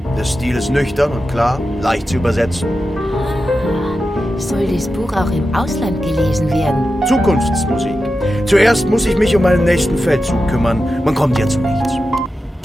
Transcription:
X:1
M:4/4
L:1/8
Q:"Swing" 1/4=117
K:Fm
V:1 name="Grand piano"
z8 | z2 B G A c B A | G D z4 z d | c f a _g (3=g a g f d |
c E _G B (3c d c B d- | d z3 d f a c' |]
V:2 name="Grand piano" clef=bass
C,,2 [A,EF] z C,,2 [A,EF] z | F,,2 [F,A,E] z C,,2 [F,A,E] z | [B,,,B,,]2 [A,B,D] z [E,,G,]2 [G,DE] z | A,,2 [A,CG] z [E,,G,]2 [A,CG] z |
A,,2 [A,C] z E,,2 [A,C_G] z | [D,,F,]2 [CDF] z [A,,,C,]2 [CDF] z |]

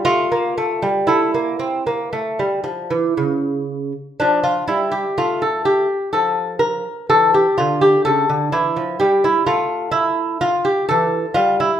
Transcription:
X:1
M:4/4
L:1/16
Q:1/4=62
K:Dm
V:1 name="Lute"
F4 E8- E2 z2 | D F E G F A G2 A2 B2 A G F G | A2 E2 G E F2 E2 F G A2 F E |]
V:2 name="Lute" clef=bass
A, B, A, G, A, B, C B, A, G, F, E, ^C,4 | F,2 G,2 A,4 F,4 E,2 D,2 | ^C, D, E, F, G,2 A,6 E,2 G,2 |]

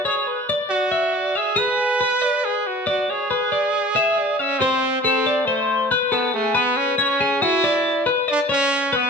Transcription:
X:1
M:7/8
L:1/8
Q:1/4=139
K:A
V:1 name="Clean electric guitar"
c B d2 e d e | G2 B d B2 d | c B d2 e d e | =c2 A d c2 B |
A G B2 c G F | d2 B d c2 B |]
V:2 name="Trumpet"
G2 z F3 G | B4 G F F | G6 C | =C2 C2 A,2 z |
B, A, B, C C2 E- | E2 z D C2 B, |]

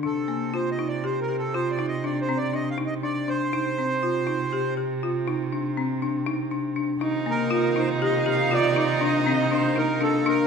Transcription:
X:1
M:7/4
L:1/8
Q:1/4=120
K:Cdor
V:1 name="Accordion"
A2 (3c e d (3c B A (3c d e (3d c d (3e f e d c- | c4- c z8 z | z B2 c e f d d e2 c B A B |]
V:2 name="Marimba"
D B, F E G G F E D C D E D D | E C F E G G F E D C D E D D | E B, F E G G F E D C D E D D |]
V:3 name="Viola"
z12 z2 | z12 z2 | E12- E2 |]
V:4 name="String section"
z12 z2 | z12 z2 | [E,B,F]12- [E,B,F]2 |]
V:5 name="Cello" clef=bass
C,12- C,2 | C,12- C,2 | C,12- C,2 |]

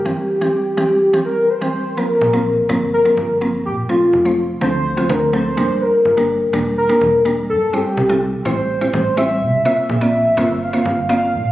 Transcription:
X:1
M:4/4
L:1/16
Q:1/4=125
K:Bblyd
V:1 name="Soft synth lead"
G8- G2 B2 c4 | B6 z2 B4 z2 G2 | F4 z2 c4 B2 c4 | B6 z2 B4 z2 A2 |
G4 z2 c4 c2 e4 | e8 f4 f4 |]
V:2 name="Synth pluck"
[E,G,CG]2 z [E,G,CG]2 z [E,G,CG]2 z [E,G,CG]3 z [E,G,CG]2 z | [F,B,CB]2 z [F,B,CB]2 z [F,B,CB]2 z [F,B,CB]2 z [F,B,CB]3 z | [F,A,CA]2 z [F,A,Cc]2 z [F,A,CA]2 z [F,A,CF]2 z [F,A,CA]2 [G,B,DB]2- | [G,B,DB]2 z [G,B,DB]2 z [G,B,DB]2 z [G,B,DB]2 z [G,B,DB]3 z |
[G,CEc]2 z [G,CEA]2 z [G,CEc]2 z [G,CEc]2 z [G,CEc]3 z | [B,CFc]2 z [B,CFd]2 z [B,CFc]2 z [B,CFc]2 z [B,CFd]3 z |]
V:3 name="FM bass" clef=bass
z16 | z2 B,,,4 G,,,4 G,,,4 B,,2 | z2 F,,,4 D,,4 D,,4 G,,,2 | z2 G,,,4 E,,,4 E,,,4 G,,2 |
z2 C,,4 A,,,4 A,,,4 C,2 | z2 B,,,4 G,,,4 G,,,4 B,,2 |]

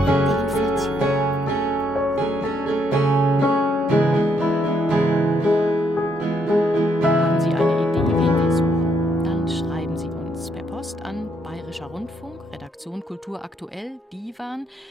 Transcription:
X:1
M:4/4
L:1/16
Q:1/4=57
K:A
V:1 name="Grand piano"
[F,C]2 A2 c2 A2 c2 A2 c2 C2 | G,2 E2 G2 G,2 G2 G,2 [Ee]2 [G,c]2 | [A,,,E,,E,B,CA]16 |]
V:2 name="Steel-string acoustic guitar"
[F,,C,F,A,CG] [F,A,CG] [F,A,CG] [F,A,CG] [F,,C,F,A,CG]2 [F,A,CG]3 [F,A,CG] [F,A,CG] [F,A,CG] [F,,C,F,A,CG]2 [F,A,CG]2 | [G,,C,E,G,B,E] [E,G,B,E] [E,G,B,E] [E,G,B,E] [G,,C,E,G,B,E]2 [E,G,B,E]3 [E,G,B,E] [E,G,B,E] [E,G,B,E] [G,,C,E,G,B,E]2 [E,G,B,E]2 | [A,,E,B,CE]16 |]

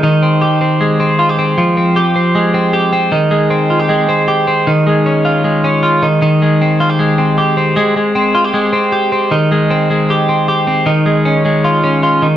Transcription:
X:1
M:4/4
L:1/16
Q:1/4=155
K:Ab
V:1 name="Clean electric guitar"
E,2 C2 G2 C2 A,2 C2 F G C2 | F,2 C2 G2 C2 A,2 C2 G2 C2 | E,2 A,2 C2 F G A,2 C2 G2 C2 | E,2 A,2 D2 F2 A,2 D2 F2 E,2 |
E,2 A,2 C2 F G A,2 C2 G2 C2 | A,2 A,2 C2 F G A,2 C2 G2 C2 | E,2 A,2 C2 A,2 G2 C2 G2 C2 | E,2 A,2 D2 A,2 F2 D2 F2 E,2 |]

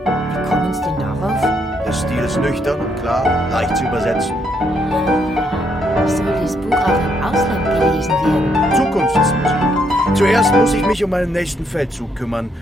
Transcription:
X:1
M:4/4
L:1/16
Q:"Swing" 1/4=132
K:D
V:1 name="Grand piano"
[Af]2 [Fd]2 [Af]2 [ca]4 g e [Af]2 e c | d c [Fd]2 [Ec]2 [Fd]4 e g [Af]2 d f | g f [Ge]2 g a b a f g [ca]2 [Bg]2 [Af]2- | [Af]2 [Ge]2 [Gd]2 [Ge]4 [Af]2 [Bg]2 z2 |
[K:G] [Bg]2 [Ge]2 [Bg]2 [^c_b]4 a =f g f [_Bg]2 | [ca]2 [Af]2 a c' b c' a b a f [Bg]2 [db]2 |]
V:2 name="Grand piano" clef=bass
[D,,,D,,]4 [F,A,D]4 [C,,C,]4 [E,A,E]4 | [D,,,D,,]4 [F,A,D]4 [A,,,A,,]4 [=F,,,=F,,]4 | [E,,,E,,]4 [E,G,B,]4 [^D,,,^D,,]4 [F,B,^D]4 | [E,,,E,,]4 [B,,,,B,,,]4 [G,B,D]4 [E,,,E,,]4 |
[K:G] [E,,,E,,]4 [G,B,E]4 [_E,,,_E,,]4 [G,_DG]4 | [D,,,D,,]4 [F,CD]4 [G,,,G,,]4 [D,B,D]4 |]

